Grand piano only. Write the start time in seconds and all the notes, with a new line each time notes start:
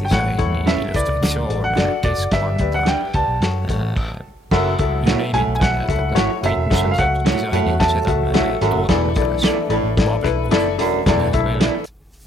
0.05 G5
0.12 F#5
0.67 E5
0.96 D5
1.64 F#5
2.04 D5
2.33 E5
2.74 F#5
2.88 G5
3.15 A5
5.34 G#5
5.55 G#5
5.62 F#5
6.46 E5
6.91 F5
6.99 F#5
7.80 A5